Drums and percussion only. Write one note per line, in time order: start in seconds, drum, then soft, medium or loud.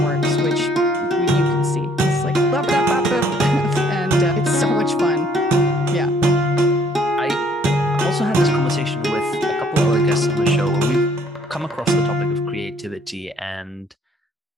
0.24 riq soft
0.24 darbuka tek medium
0.59 darbuka ka soft
0.94 riq soft
1.29 riq medium
1.29 darbuka dum medium
1.46 riq soft
2.00 riq medium
2.00 darbuka dum medium
2.35 riq soft
2.35 darbuka tek medium
2.71 riq soft
2.71 darbuka tek medium
2.80 darbuka ka medium
2.87 riq medium
2.87 darbuka tek medium
2.98 darbuka ka medium
3.05 riq medium
3.05 darbuka tek medium
3.15 darbuka ka medium
3.22 riq medium
3.22 darbuka tek medium
3.34 darbuka ka medium
3.40 riq medium
3.40 darbuka dum medium
3.75 riq soft
3.75 darbuka tek medium
4.11 riq medium
4.11 darbuka dum medium
4.47 darbuka tek medium
4.82 darbuka ka soft
5.17 riq soft
5.51 riq medium
5.51 darbuka dum medium
5.87 riq soft
5.87 darbuka tek medium
6.22 riq medium
6.22 darbuka dum medium
6.57 riq soft
6.57 darbuka tek medium
6.94 darbuka ka soft
7.30 riq soft
7.64 riq medium
7.64 darbuka dum medium
7.99 riq soft
7.99 darbuka tek medium
8.35 riq medium
8.35 darbuka dum medium
8.70 riq soft
8.70 darbuka tek medium
9.06 darbuka ka soft
9.41 riq soft
9.76 riq medium
9.76 darbuka dum medium
9.94 darbuka ka soft
10.11 riq soft
10.11 darbuka tek medium
10.46 riq medium
10.46 darbuka dum medium
10.81 riq medium
10.81 darbuka tek medium
11.17 riq soft
11.17 darbuka tek medium
11.27 darbuka ka medium
11.35 darbuka tek medium
11.44 darbuka ka medium
11.53 riq soft
11.53 darbuka tek medium
11.61 darbuka ka medium
11.70 darbuka tek medium
11.79 darbuka ka medium
11.87 riq medium
11.87 darbuka dum medium